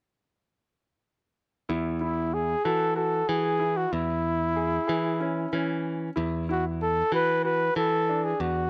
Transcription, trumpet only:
2.02 2.35 E4 medium
2.34 2.66 G#4 medium
2.65 2.96 A4 medium
2.97 3.30 A4 medium
3.28 3.79 G#4 medium
3.77 3.94 F#4 medium
3.92 5.84 E4 medium
6.51 6.65 F#4 medium
6.82 7.11 A4 medium
7.15 7.43 B4 medium
7.45 7.74 B4 medium
7.77 8.26 A4 medium
8.24 8.42 G#4 medium
8.41 8.69 F#4 medium

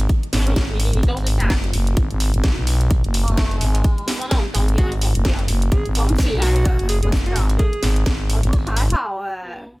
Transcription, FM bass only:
0.33 0.55 G#1 loud
0.93 1.02 G#1 loud
1.03 1.38 G#1 loud
1.40 1.72 F#1 medium
1.73 1.95 F#1 medium
1.97 2.08 G#1 loud
2.11 2.32 G#1 loud
2.34 2.42 G#1 loud
2.44 2.55 B1 loud
2.57 3.02 B1 medium
3.04 3.25 F#1 medium
3.28 3.59 F#1 medium
3.61 3.83 G#1 medium
4.55 4.77 G#1 medium
5.15 5.47 F#1 medium
5.48 5.70 F#1 medium
5.72 5.83 G#1 loud
5.85 6.07 G#1 medium
6.09 6.17 G#1 medium
6.32 6.77 B1 medium
6.79 7.00 F#1 medium
7.03 7.34 F#1 medium
7.36 7.58 G#1 medium
7.83 8.05 G#1 loud
8.43 8.51 G#1 loud
8.53 8.88 G#1 loud
8.90 8.96 F#1 medium

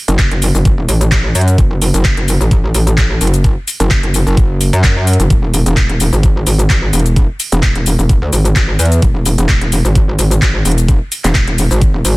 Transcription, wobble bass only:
0.08 0.29 F#1 loud
0.31 0.53 F#1 loud
0.55 0.76 F#1 loud
0.78 0.87 E1 loud
0.89 1.33 A1 loud
1.35 1.57 F#2 medium
1.58 1.92 F#1 loud
1.94 2.15 F#1 loud
2.17 2.39 F#1 loud
2.40 2.73 A1 loud
2.75 3.19 A1 loud
3.21 3.55 F#1 medium
3.80 4.01 F#1 medium
4.03 4.25 F#1 loud
4.27 4.71 F#1 medium
4.73 5.18 F#2 loud
5.20 5.29 F#1 loud
5.30 5.64 E1 medium
5.66 5.87 E1 loud
5.89 6.11 E1 loud
6.13 6.45 G#1 medium
6.47 6.91 G#1 loud
6.93 7.27 E1 loud
7.52 7.74 E1 loud
7.75 7.97 E1 loud
7.99 8.20 E1 loud
8.22 8.31 D2 loud
8.33 8.77 G#1 loud
8.79 9.01 E2 loud
9.02 9.36 E1 loud
9.38 9.60 E1 loud
9.61 9.83 E1 loud
9.85 10.17 G#1 loud
10.19 10.64 G#1 loud
10.65 10.99 E1 loud
11.24 11.46 E1 loud
11.47 11.69 E1 loud
11.71 11.92 G#1 loud
11.94 12.03 E1 loud
12.05 12.16 G#1 loud

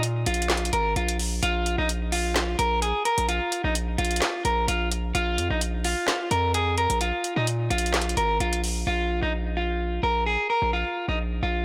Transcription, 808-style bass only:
0.00 0.25 A#2 loud
0.26 0.71 A#1 loud
0.73 0.95 G#1 loud
0.96 1.41 A#1 loud
1.43 1.77 A#1 loud
1.78 2.56 A#1 loud
2.59 2.93 A#1 loud
3.18 3.40 A#1 loud
3.64 3.97 A#1 loud
3.98 4.21 A#1 loud
4.45 4.67 A#1 loud
4.68 5.13 A#1 loud
5.15 5.40 A#1 loud
5.38 5.50 F2 loud
5.50 5.95 A#1 loud
6.31 6.87 F2 loud
6.90 7.12 A#1 loud
7.36 7.69 A#2 loud
7.71 8.15 A#1 loud
8.17 8.39 G#1 loud
8.40 8.85 A#1 loud
8.87 9.21 A#1 loud
9.22 10.00 A#1 loud
10.03 10.37 A#1 loud
10.62 10.84 A#1 loud
11.08 11.41 A#1 loud
11.43 11.64 A#1 loud

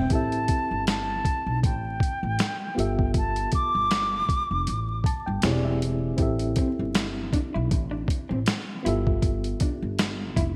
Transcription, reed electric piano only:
0.00 0.13 G#3 medium
0.00 0.09 C4 medium
0.00 0.12 D4 medium
0.00 0.12 E5 medium
0.09 2.72 C4 medium
0.09 2.73 E4 medium
0.09 2.73 G4 medium
0.13 2.74 A4 medium
0.13 2.75 E5 medium
2.75 5.38 B3 medium
2.75 5.38 F4 medium
2.75 5.39 G4 medium
2.79 5.40 A4 medium
2.79 5.40 E5 medium
5.06 5.25 A5 medium
5.26 5.42 G5 medium
5.43 6.16 C4 medium
5.43 6.17 E4 medium
5.43 6.18 G4 medium
5.43 6.20 G#4 medium
5.43 5.51 C#5 medium
5.43 5.63 G#5 medium
5.52 6.23 D5 medium
5.65 6.15 E5 medium
6.17 8.79 C4 medium
6.17 8.80 E4 medium
6.17 8.81 G4 medium
6.21 8.82 A4 medium
6.21 8.82 E5 medium
8.83 10.55 B3 medium
8.83 10.55 F4 medium
8.83 10.55 G4 medium
8.87 10.55 A4 medium
8.87 10.55 E5 medium

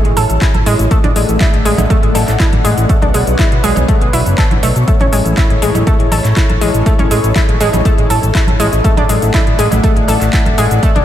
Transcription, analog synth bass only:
0.05 0.13 A1 medium
0.17 0.26 A1 loud
0.30 0.38 A1 medium
0.54 0.63 A1 medium
0.66 0.76 A1 loud
0.79 0.88 A1 loud
1.04 1.13 A1 medium
1.16 1.25 A1 loud
1.29 1.37 A1 medium
1.54 1.62 A1 medium
1.66 1.75 A1 loud
1.78 1.87 A1 loud
2.03 2.12 A1 medium
2.15 2.24 A1 loud
2.28 2.37 A1 medium
2.53 2.61 A1 medium
2.65 2.74 A1 loud
2.78 2.86 A1 medium
3.02 3.11 B1 medium
3.14 3.24 B1 loud
3.27 3.36 B1 medium
3.52 3.60 B1 medium
3.64 3.73 B1 loud
3.77 3.85 B1 medium
4.01 4.10 B1 medium
4.13 4.23 B1 loud
4.26 4.35 F#1 medium
4.51 4.60 A1 medium
4.63 4.72 B1 loud
4.76 4.84 B1 loud
5.01 5.09 A1 medium
5.13 5.22 A1 loud
5.25 5.34 A1 medium
5.50 5.59 A1 medium
5.62 5.71 A1 loud
5.75 5.84 A1 medium
6.00 6.08 A1 medium
6.12 6.21 A1 loud
6.25 6.33 A1 medium
6.49 6.58 A1 medium
6.61 6.71 A1 loud
6.74 6.83 A1 medium
6.99 7.08 A1 medium
7.11 7.20 A1 loud
7.24 7.32 A1 medium
7.49 7.57 A1 medium
7.61 7.70 A1 loud
7.73 7.82 A1 medium
7.98 8.07 A1 medium
8.10 8.19 A1 loud
8.23 8.32 A1 medium
8.48 8.56 A1 medium
8.60 8.69 A1 loud
8.73 8.81 A1 medium
8.97 9.06 A1 medium
9.09 9.19 A1 loud
9.22 9.31 A1 loud
9.47 9.56 A1 medium
9.59 9.68 A1 loud
9.72 9.80 A1 medium
9.97 10.05 A1 medium
10.08 10.18 A1 loud
10.21 10.30 A1 medium
10.46 10.55 A1 medium
10.58 10.67 A1 loud
10.71 10.80 A1 loud
10.96 11.04 B1 medium

